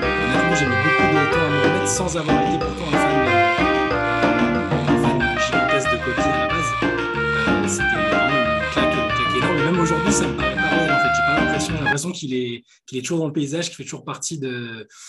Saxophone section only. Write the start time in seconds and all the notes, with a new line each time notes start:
0.03 D#4
0.35 G4
0.51 G#4
0.67 G4
0.83 G4
1.15 G4
1.31 B4
1.48 G4
2.95 D4
3.11 D#4
3.27 F4
3.58 D#4
3.91 D4